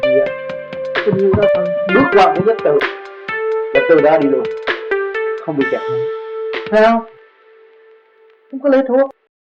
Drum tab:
CC |--------------------------------|--------------------------------|--------------------------------|x-------------------------------|
HH |x---x---x---x-x-x---x---x---x---|x---x---x---x---x---x---x---x---|x---x---x---xxxxx---x---x---x---|--------------------------------|
CP |----------------x---------------|----------------x---------------|----------------x---------------|--------------------------------|
SD |----------------o---------------|----------------o---------------|----------------o---------------|----------------o---------------|
BD |----o---o---o-------------o-----|o---o---o---o-----------o-------|----o---o---o-------------------|o-----------------o-------------|

CC |--------------------------------|
HH |--------------------------------|
CP |--------------------------------|
SD |--------------------------------|
BD |--------------------------------|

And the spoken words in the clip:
giới có nhiêu đó thôi. Bước qua cái giấc từ là từ đó đi luôn. Không bị kẹt nữa thấy không? Không có lấy thuốc.